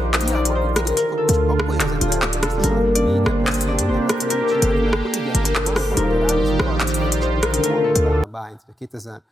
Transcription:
Already playing: A#1 D#3 D#4 F4 G4 A#4 C5 D5
0.14 clap, closed hi-hat
0.21 closed hi-hat
0.28 closed hi-hat
0.35 D5
0.45 closed hi-hat
0.55 C5
0.76 A#4, cross-stick, closed hi-hat
0.87 closed hi-hat
0.97 D3 D4 F4 A4 A#4, closed hi-hat
1.18 A4
1.29 D2, closed hi-hat
1.60 cross-stick
1.80 D#1 G4, clap, closed hi-hat
2.01 D1 F4, closed hi-hat
2.12 closed hi-hat
2.22 clap
2.33 closed hi-hat
2.42 F1 A4, cross-stick, closed hi-hat
2.54 D1 G3
2.63 G1 A#3 D4 G4 A#4, closed hi-hat
2.69 A#3
2.95 D5, closed hi-hat
3.05 G2
3.26 G1 C5, cross-stick
3.47 clap, closed hi-hat
3.54 closed hi-hat
3.61 closed hi-hat
3.68 D5
3.79 G2, closed hi-hat
3.89 G1 C5
4.09 A#4, cross-stick, closed hi-hat
4.20 closed hi-hat
4.30 A#4, closed hi-hat
4.51 A4
4.62 G1, closed hi-hat
4.93 cross-stick
5.14 closed hi-hat
5.34 G1 A#4, closed hi-hat
5.45 closed hi-hat
5.55 A4, clap
5.66 closed hi-hat
5.76 C5, cross-stick, open hi-hat
5.91 G3
5.97 D#1 D#3 D#4 F4 G4 A#4, closed hi-hat
6.03 F4
6.29 D5, closed hi-hat
6.39 G1
6.59 A#1 C5, cross-stick
6.80 clap, closed hi-hat
6.87 closed hi-hat
6.94 closed hi-hat
7.01 D5
7.12 closed hi-hat
7.22 C5
7.42 A#4, cross-stick, closed hi-hat
7.54 closed hi-hat
7.58 D3
7.63 D3 A3 D4 A4 A#4, closed hi-hat
7.70 F4
7.84 A4
7.96 D2, closed hi-hat

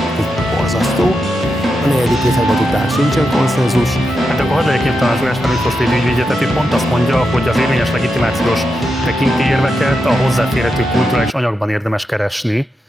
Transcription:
Already playing: E2 A2 E3 A3 E4 A4 C#5
0.20 C#5
0.37 A1 A2 E3 A3 E5, kick, open hi-hat
0.59 E3 A3, kick
0.79 C#2 A2 E3 A3 C#5, snare, open hi-hat
1.01 E2 E3 A3, kick
1.23 G2 C#5, open hi-hat
1.43 E3 A3, kick
1.63 E2 A2 E3 A3 C#5, snare, open hi-hat
2.04 C2 C3 G3 C4 E4 G4 C5 A5, kick, crash
2.26 G3 C4, kick
2.47 E2 C3 G3 C4 G5, snare, open hi-hat
2.68 G2 G3 C4, kick
2.91 A2 E5, open hi-hat
3.09 G3 C4, kick
3.30 G2 C3 G3 C4, snare, open hi-hat
3.55 D5
3.74 C2 C3 G3 C4, kick, open hi-hat
3.95 G3 C4, kick
4.09 E5
4.16 E2 C3 G3 C4 E5, snare, open hi-hat
4.37 G2 G3 C4 G5, kick
4.59 A2, open hi-hat
4.80 G3 C4, kick, snare
5.00 G#1 C3 G3 C4, snare, open hi-hat
5.42 A1 A2 E3 A3 E4 A4 C#5 B5, kick, crash
5.63 E3 A3, kick
5.83 C#2 A2 E3 A3, snare, open hi-hat
5.89 A5
6.05 E2 E3 A3, kick
6.27 G2, open hi-hat
6.32 E5
6.48 E3 A3, kick, snare
6.68 E2 A2 E3 A3, snare, open hi-hat
6.95 C#5
7.10 A1 A2 E3 A3, kick, open hi-hat
7.16 E5
7.31 E3 A3, kick
7.53 C#2 A2 E3 A3 C#5, snare, open hi-hat
7.74 E2 E3 A3, kick
7.98 G2 C#5, open hi-hat
8.16 E3 A3, kick, snare
8.38 E2 A2 E3 A3, snare, open hi-hat
8.43 C#5
8.80 C2 C3 G3 C4 E4, kick, crash
8.84 G4 C5 A5
9.02 G3 C4, kick
9.23 E2 C3 G3 C4, snare, open hi-hat
9.28 G5
9.45 G2 G3 C4, kick
9.67 A2 E5, open hi-hat
9.87 G3 C4, kick, snare
9.91 E5
10.07 C2 C3 G3 C4, snare, open hi-hat
10.50 D2 D3 A3 D4 F#4 A4 D5, kick, open hi-hat
10.56 F#5
10.72 A3 D4, kick
10.94 F#2 D3 A3 D4, snare, open hi-hat
11.14 A2 A3 D4 E5, kick

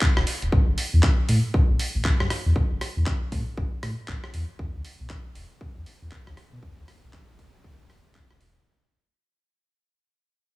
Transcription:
0.01 kick, clap, closed hi-hat
0.17 E1, cross-stick
0.27 open hi-hat
0.42 E1, closed hi-hat
0.52 A1, kick
0.68 G1
0.78 open hi-hat
0.93 E2
1.03 kick, clap
1.29 A2, open hi-hat
1.54 kick
1.70 A1
1.79 open hi-hat
1.95 A1
2.05 kick, clap
2.20 G2, cross-stick
2.30 cross-stick, open hi-hat
2.46 E2
2.56 A1, kick
2.71 G1
2.81 cross-stick, open hi-hat
2.97 E2
3.06 kick, clap
3.32 A2, kick, open hi-hat
3.57 G1, kick
3.83 A2, cross-stick, open hi-hat
4.08 A1, kick, clap
4.24 cross-stick
4.34 E2, open hi-hat
4.59 E2, kick
4.75 D2
4.85 open hi-hat
5.00 B1
5.10 kick, clap
5.35 E1, open hi-hat
5.61 kick
5.76 E2
5.86 open hi-hat
6.02 E2
6.12 kick, clap
6.27 D2, cross-stick
6.37 cross-stick, open hi-hat
6.53 B2
6.63 E2, kick
6.78 D2
6.88 cross-stick, open hi-hat
7.03 B1
7.13 kick, clap
7.39 E1, kick, open hi-hat
7.64 D2, kick
7.90 E1, cross-stick, open hi-hat
8.15 kick, clap
8.30 E1, cross-stick
8.41 open hi-hat

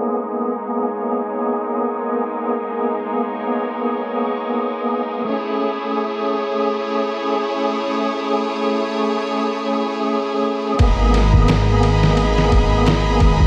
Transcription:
Already playing: G#3 A#3 B3 D#4 G#4 A#4 C#5
5.24 A3 E4 G#4 C#5
5.29 C#4
5.33 G#4
10.78 G#1 A#3 B3 G#4 D#5 A#5 B5, kick, ride
10.82 G#4
11.14 snare, ride
11.29 A#3
11.33 B3, kick
11.38 G#4
11.48 snare, ride
11.83 ride
12.03 snare
12.17 ride
12.38 snare
12.52 kick, ride
12.86 snare, ride
13.20 kick, ride
13.40 kick

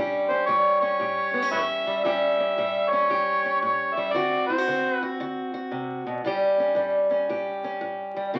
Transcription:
Already playing: A2 G3 C#4
0.00 G4
0.29 C#4 C5
0.46 A2 G3 C#5
0.80 C#4 C#5
1.00 A2 G4
1.33 B3
1.42 C#4
1.52 A2 B4 C#5 E5
1.87 G3
2.04 A2 G3 C#4 G4 E5
2.40 C#4
2.58 A2 G3
2.90 C#4 C#5
3.10 A2 G4
3.46 C#4
3.62 A2 C#5
3.95 G3 E5
4.13 D3 C4 F#4 D5
4.47 E4 C5
4.58 F#4
4.68 D3 C4
4.93 B4
5.03 F#4
5.20 D3 F#4
5.54 F#4
5.71 C3
6.07 B2
6.25 A2 G3 C#4 G4
6.59 C#4
6.75 A2 G3
7.11 C#4
7.29 A2 G4
7.64 C#4
7.81 A2
8.16 G3
8.34 D3 C4 F#4

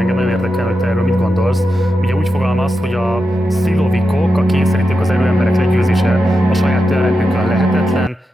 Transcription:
Already playing: F#2 F#3 A3 B3 B4
1.84 F#2 F#3
4.04 C4

